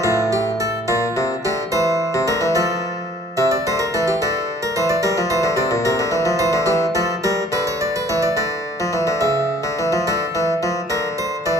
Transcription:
0.04 A2 F4
0.33 G4
0.60 A4
0.88 A#2 F4
1.17 C3
1.45 D3 G4
1.72 E3 C5
2.14 C3
2.28 D3 A#4
2.41 E3
2.55 F3 A4
3.37 C3 E5
3.51 D5
3.67 D3 C5
3.79 A#4
3.94 E3 A4
4.08 G4
4.22 D3 A4
4.63 A#4
4.76 E3 C5
4.89 D5
5.03 G3 A#4
5.18 F3
5.30 E3 C5
5.43 D3
5.56 C3 D5
5.71 A#2
5.85 C3 A#4
5.99 D3
6.11 E3
6.25 F3
6.39 E3 C5
6.53 D3
6.66 E3 G4
6.95 F3 A4
7.24 G3 A#4
7.52 D3 B4
7.67 C#5
7.81 D5
7.96 B4
8.09 E3 C#5
8.23 D5
8.37 D3 D5
8.80 F3
8.93 E3
9.07 D3
9.21 C#3 E5
9.63 D3
9.79 E3
9.92 F3
10.07 D3 A4
10.35 E3
10.63 F3
10.90 D3 A#4
11.18 C5
11.46 E3 D5

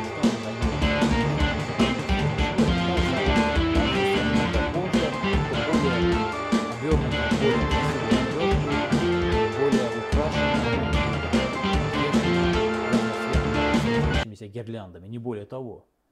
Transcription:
0.04 crash
0.23 snare, crash
0.43 crash
0.62 D2 D3, kick, crash
0.72 D2 D3
0.81 D2 D3 D4, kick, crash
1.01 D2 D3, snare, crash
1.11 A#2 A#3 A#4, kick, snare
1.20 D2 D3, crash
1.30 D2 D3
1.38 D2 D3 D4, kick, crash
1.48 D2 D3
1.59 muted overdriven electric guitar stroke, muted fingered electric bass stroke, crash
1.69 muted overdriven electric guitar stroke, muted fingered electric bass stroke
1.79 C2 C3 C4, snare, crash
1.89 muted overdriven electric guitar stroke, muted fingered electric bass stroke
1.99 muted fingered electric bass stroke, muted overdriven electric guitar stroke, crash
2.09 G2 G3 G4, kick
2.18 D2 D3, crash
2.29 muted fingered electric bass stroke, muted overdriven electric guitar stroke
2.38 D2 D3 D4, kick, crash
2.48 muted fingered electric bass stroke, muted overdriven electric guitar stroke
2.58 D2 D3, snare, crash
2.68 F2 F3 F4, kick
2.78 crash
2.97 F2 F3 F4, kick, crash
3.07 C3 C4 C5
3.17 G2 G3 G4, crash
3.26 D2 D3 D4, kick
3.36 snare, crash
3.55 E2 E3 E4, kick, crash
3.75 D2 D3 D4, kick, crash
3.85 C2 C3 C4
3.95 G2 G3 G4, crash
4.14 D2 D3 D4, snare
4.34 snare
4.44 F2 F3 F4
4.53 D2 D3 D4, kick, crash
4.64 D2 D3
4.74 muted fingered electric bass stroke, muted overdriven electric guitar stroke, crash
4.83 muted fingered electric bass stroke, muted overdriven electric guitar stroke
4.93 C2 C3 C4, snare, crash
5.02 muted fingered electric bass stroke, muted overdriven electric guitar stroke
5.12 C5, muted overdriven electric guitar stroke, muted fingered electric bass stroke, crash
5.23 G2 G3 G4
5.32 D2 D3 A4, kick, crash
5.43 muted fingered electric bass stroke, muted overdriven electric guitar stroke
5.53 D2 D3 D4 F4, crash
5.63 muted fingered electric bass stroke, muted overdriven electric guitar stroke
5.69 B4 C5
5.73 D2 D3, snare, crash
5.82 F2 F3 F4, snare
5.93 A4, crash
6.02 kick
6.11 A2 A3 F4 A4, kick, crash
6.32 D4, crash
6.52 snare, crash
6.72 crash
6.91 D2 D3, kick, crash
7.01 D2 D3
7.11 D2 D3 D4, crash
7.31 D2 D3, snare, crash
7.40 A#2 A#3 A#4, snare
7.49 D2 D3 B4, crash
7.53 A4 C5
7.61 D2 D3, kick
7.70 D2 D3 C4 D4 A4, kick, crash
7.80 D2 D3
7.88 G#4, muted overdriven electric guitar stroke, crash
7.93 A4, muted fingered electric bass stroke
8.00 muted overdriven electric guitar stroke, muted fingered electric bass stroke
8.10 C2 C3 C4, snare, crash
8.21 muted overdriven electric guitar stroke, muted fingered electric bass stroke
8.30 muted overdriven electric guitar stroke, muted fingered electric bass stroke, crash
8.40 G2 G3 G4
8.51 D2 D3, kick, crash
8.61 muted overdriven electric guitar stroke, muted fingered electric bass stroke
8.67 D3 E4
8.71 D2 D4 F4, crash
8.81 muted overdriven electric guitar stroke, muted fingered electric bass stroke
8.91 D2 D3 G4, snare, crash
9.00 F2 F3 F4
9.12 A4, crash
9.22 kick
9.28 A3 G#4
9.32 A2 A4, kick, crash
9.52 crash
9.72 snare, crash
9.92 crash
10.12 D2 D3, kick, crash
10.23 D2 D3
10.32 D2 D3 D4, crash
10.53 D2 D3 F5, snare
10.63 A#2 A#3 A#4
10.73 D2 D3, floor tom
10.83 D2 D3
10.93 D2 D3 D4 D5, kick, crash
11.04 D2 D3
11.13 F5, muted fingered electric bass stroke, muted overdriven electric guitar stroke, crash
11.23 muted overdriven electric guitar stroke, muted fingered electric bass stroke
11.33 C2 C3 C4 D5, snare, crash
11.43 muted overdriven electric guitar stroke, muted fingered electric bass stroke
11.53 C5, muted overdriven electric guitar stroke, muted fingered electric bass stroke, crash
11.64 G2 G3 G4
11.73 D2 D3 A4, kick, crash
11.84 muted fingered electric bass stroke, muted overdriven electric guitar stroke
11.93 D2 D3 D4 C5, crash
12.03 muted fingered electric bass stroke, muted overdriven electric guitar stroke
12.13 D2 D3 A4, snare, crash
12.23 F2 F3 F4, snare
12.34 G4, crash
12.44 kick
12.53 A2 A3 F4 A4, kick, crash
12.74 crash
12.93 snare, crash
13.13 crash
13.33 D2 D3, kick, crash
13.44 D2 D3
13.54 D2 D3 D4, crash
13.73 D2 D3, snare, crash
13.84 A#2 A#3 A#4, snare
13.93 D2 D3, crash
14.04 D2 D3, kick
14.11 D2 D3 D4 F#5, kick, crash
14.15 G5

